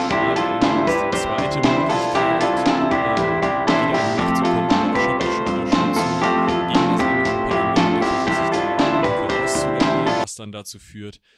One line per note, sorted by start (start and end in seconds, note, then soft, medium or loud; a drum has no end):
0.00 0.11 C4 soft
0.00 0.10 F4 medium
0.00 0.11 F4 soft
0.00 0.11 A4 medium
0.00 0.11 C5 medium
0.10 0.54 C2 medium
0.10 0.36 C3 medium
0.10 0.36 E3 medium
0.10 0.37 G3 medium
0.10 0.37 D4 medium
0.10 0.35 E4 medium
0.10 0.36 E4 medium
0.10 0.36 G4 loud
0.10 0.35 C5 medium
0.10 kick loud
0.10 closed hi-hat medium
0.36 0.61 G3 soft
0.36 0.61 D4 soft
0.36 0.62 E4 medium
0.36 0.84 F4 medium
0.36 0.84 A4 medium
0.36 0.62 C5 medium
0.36 closed hi-hat medium
0.61 0.83 D2 medium
0.61 0.87 C3 medium
0.61 0.88 E3 medium
0.61 0.88 G3 medium
0.61 0.88 D4 loud
0.61 0.88 E4 medium
0.61 0.87 C5 medium
0.61 snare loud
0.61 closed hi-hat medium
0.87 1.31 G1 medium
0.87 1.12 G3 soft
0.87 1.13 D4 soft
0.87 1.14 E4 medium
0.87 1.12 G4 medium
0.87 1.13 B4 medium
0.87 1.13 C5 medium
0.87 kick medium
0.87 closed hi-hat medium
1.12 1.38 G3 medium
1.12 1.39 D4 medium
1.12 1.38 E4 medium
1.12 1.86 G4 medium
1.12 1.85 C5 medium
1.12 1.37 C5 medium
1.12 kick medium
1.12 closed hi-hat medium
1.38 1.91 D2 medium
1.38 1.63 G3 soft
1.38 1.64 D4 medium
1.38 1.64 E4 soft
1.38 1.64 C5 medium
1.38 kick medium
1.38 closed hi-hat medium
1.63 1.89 C3 medium
1.63 1.90 E3 medium
1.63 1.90 G3 medium
1.63 1.90 D4 medium
1.63 1.90 E4 medium
1.63 1.88 C5 loud
1.63 snare loud
1.63 closed hi-hat medium
1.89 2.11 B1 medium
1.89 2.15 G3 soft
1.89 2.15 D4 soft
1.89 2.15 E4 medium
1.89 2.14 F4 medium
1.89 2.15 A4 medium
1.89 2.15 C5 medium
1.89 open hi-hat medium
2.15 2.47 C2 medium
2.15 2.41 C3 medium
2.15 2.41 E3 medium
2.15 2.41 G3 medium
2.15 2.41 D4 medium
2.15 2.40 E4 medium
2.15 2.41 E4 medium
2.15 2.40 G4 loud
2.15 2.40 C5 medium
2.15 closed hi-hat medium
2.41 2.64 G3 soft
2.41 2.64 D4 soft
2.41 2.65 E4 medium
2.41 2.89 F4 medium
2.41 2.88 A4 medium
2.41 2.65 C5 medium
2.41 closed hi-hat medium
2.53 2.64 C2 medium
2.65 2.91 C3 medium
2.65 2.88 C3 medium
2.65 2.91 E3 medium
2.65 2.91 G3 medium
2.65 2.91 D4 medium
2.65 2.91 E4 medium
2.65 2.91 C5 medium
2.65 snare loud
2.65 closed hi-hat medium
2.91 3.13 C2 medium
2.91 3.15 G3 soft
2.91 3.16 D4 soft
2.91 3.40 E4 medium
2.91 3.17 E4 medium
2.91 3.39 G4 medium
2.91 3.17 C5 medium
2.91 kick medium
2.91 closed hi-hat medium
3.16 3.39 E2 medium
3.16 3.42 G3 medium
3.16 3.42 D4 medium
3.16 3.41 E4 medium
3.16 3.41 C5 medium
3.16 kick medium
3.16 closed hi-hat medium
3.42 3.86 C2 medium
3.42 3.66 G3 soft
3.42 3.67 D4 soft
3.42 3.67 E4 medium
3.42 3.68 G4 medium
3.42 3.67 C5 medium
3.42 kick medium
3.42 closed hi-hat medium
3.67 3.93 C3 medium
3.67 3.93 E3 medium
3.67 3.93 G3 medium
3.67 3.92 D4 medium
3.67 3.91 E4 medium
3.67 3.93 E4 medium
3.67 3.93 A4 medium
3.67 3.91 C5 medium
3.67 snare loud
3.67 closed hi-hat medium
3.92 4.15 G1 medium
3.92 4.17 G3 soft
3.92 4.18 D4 soft
3.92 4.18 E4 soft
3.92 4.19 E4 medium
3.92 4.16 G4 medium
3.92 4.18 C5 medium
3.92 open hi-hat medium
4.18 4.62 F2 loud
4.18 4.44 F3 medium
4.18 4.44 A3 medium
4.18 4.44 C4 medium
4.18 4.43 C4 medium
4.18 4.42 F4 medium
4.18 4.44 G4 loud
4.18 4.41 C5 medium
4.18 kick loud
4.18 closed hi-hat medium
4.42 4.68 C4 soft
4.42 4.68 F4 soft
4.42 4.92 F4 soft
4.42 4.92 A4 medium
4.42 4.68 C5 medium
4.42 closed hi-hat medium
4.68 4.91 G2 medium
4.68 4.95 F3 medium
4.68 4.95 A3 medium
4.68 4.95 C4 medium
4.68 4.94 F4 medium
4.68 4.93 C5 medium
4.68 snare loud
4.68 closed hi-hat medium
4.94 5.39 C2 medium
4.94 5.19 C4 soft
4.94 5.20 F4 soft
4.94 5.20 G4 medium
4.94 5.19 B4 medium
4.94 5.20 C5 medium
4.94 kick medium
4.94 closed hi-hat soft
5.19 5.45 A3 medium
5.19 5.46 C4 medium
5.19 5.45 F4 medium
5.19 5.94 A4 medium
5.19 5.93 C5 medium
5.19 5.44 C5 medium
5.19 kick medium
5.19 closed hi-hat medium
5.45 5.90 G2 medium
5.45 5.71 C4 soft
5.45 5.71 F4 soft
5.45 5.71 C5 medium
5.45 kick medium
5.45 closed hi-hat medium
5.71 5.97 F3 medium
5.71 5.97 A3 medium
5.71 5.98 C4 medium
5.71 5.98 F4 medium
5.71 5.96 C5 loud
5.71 snare loud
5.71 closed hi-hat medium
5.96 6.19 E2 medium
5.96 6.23 C4 soft
5.96 6.21 F4 medium
5.96 6.23 F4 medium
5.96 6.23 A4 medium
5.96 6.23 C5 soft
5.96 open hi-hat medium
6.22 6.55 F2 medium
6.22 6.49 F3 medium
6.22 6.49 A3 medium
6.22 6.48 C4 medium
6.22 6.49 C4 medium
6.22 6.49 F4 medium
6.22 6.48 G4 loud
6.22 6.48 C5 medium
6.22 closed hi-hat medium
6.47 6.73 C4 soft
6.47 6.97 F4 medium
6.47 6.73 F4 medium
6.47 6.96 A4 medium
6.47 6.74 C5 medium
6.47 kick medium
6.47 closed hi-hat medium
6.60 6.72 F2 medium
6.73 6.95 F3 medium
6.73 6.99 F3 medium
6.73 7.00 A3 medium
6.73 7.00 C4 medium
6.73 6.99 F4 medium
6.73 6.98 C5 medium
6.73 snare loud
6.73 closed hi-hat medium
6.99 7.22 F2 medium
6.99 7.24 C4 soft
6.99 7.48 E4 medium
6.99 7.25 F4 soft
6.99 7.48 G4 medium
6.99 7.25 C5 medium
6.99 kick medium
6.99 closed hi-hat medium
7.25 7.47 A2 medium
7.25 7.51 A3 medium
7.25 7.50 C4 medium
7.25 7.50 F4 medium
7.25 7.48 C5 medium
7.25 kick medium
7.25 closed hi-hat medium
7.49 7.94 F2 medium
7.49 7.75 C4 soft
7.49 7.76 E4 medium
7.49 7.75 F4 medium
7.49 7.76 G4 medium
7.49 7.76 C5 medium
7.49 kick medium
7.49 closed hi-hat medium
7.75 8.02 F3 medium
7.75 8.02 A3 medium
7.75 8.02 C4 medium
7.75 8.01 F4 medium
7.75 8.02 F4 medium
7.75 8.02 A4 medium
7.75 8.01 C5 medium
7.75 snare loud
7.75 closed hi-hat medium
8.01 8.23 B1 medium
8.01 8.28 C4 soft
8.01 8.26 E4 medium
8.01 8.28 F4 soft
8.01 8.26 G4 medium
8.01 8.27 C5 medium
8.01 open hi-hat medium
8.27 8.71 C2 medium
8.27 8.53 C3 medium
8.27 8.53 E3 medium
8.27 8.53 G3 medium
8.27 8.53 D4 medium
8.27 8.51 E4 medium
8.27 8.53 E4 medium
8.27 8.52 G4 loud
8.27 8.52 C5 medium
8.27 kick loud
8.27 closed hi-hat medium
8.52 8.79 G3 soft
8.52 8.78 D4 soft
8.52 8.79 E4 soft
8.52 9.01 F4 medium
8.52 9.00 A4 medium
8.52 8.79 C5 medium
8.52 closed hi-hat medium
8.77 9.00 D2 medium
8.77 9.04 C3 medium
8.77 9.04 E3 medium
8.77 9.05 G3 medium
8.77 9.04 D4 medium
8.77 9.03 E4 medium
8.77 9.03 C5 medium
8.77 snare medium
8.77 closed hi-hat medium
9.03 9.48 G1 medium
9.03 9.28 G3 soft
9.03 9.28 D4 soft
9.03 9.29 E4 medium
9.03 9.28 G4 medium
9.03 9.29 B4 medium
9.03 9.30 C5 medium
9.03 kick medium
9.03 closed hi-hat medium
9.29 9.55 G3 medium
9.29 9.55 D4 medium
9.29 9.54 E4 medium
9.29 10.02 G4 medium
9.29 10.02 C5 medium
9.29 9.53 C5 medium
9.29 kick medium
9.29 closed hi-hat medium
9.54 9.99 D2 medium
9.54 9.79 G3 soft
9.54 9.79 D4 medium
9.54 9.80 E4 medium
9.54 9.80 C5 soft
9.54 kick medium
9.54 closed hi-hat medium
9.79 10.06 C3 medium
9.79 10.06 E3 medium
9.79 10.06 G3 medium
9.79 10.05 D4 loud
9.79 10.04 E4 medium
9.79 10.03 C5 loud
9.79 snare loud
9.79 closed hi-hat medium
10.05 10.24 B1 medium
10.05 10.24 G3 soft
10.05 10.24 D4 soft
10.05 10.24 E4 medium
10.05 10.24 F4 soft
10.05 10.24 A4 medium
10.05 10.24 C5 soft
10.05 open hi-hat medium